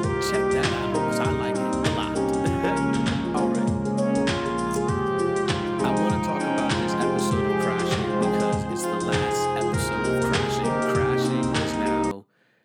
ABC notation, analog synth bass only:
X:1
M:4/4
L:1/16
Q:"Swing 16ths" 1/4=99
K:Fm
V:1 name="Analog synth bass" clef=bass
C,,3 C,,3 G,,, z C,, z2 C,, z C,,3 | B,,,3 B,,,3 F,,, z B,,, z2 B,,, z B,,,3 | F,,,3 F,,,3 C,, z F,,, z2 F,,, z F,,,3 | F,,,3 F,,,3 C,, z F,,, z2 F,,, z F,,,3 |
C,,3 C,,3 G,,, z C,, z2 C,, z C,,3 |]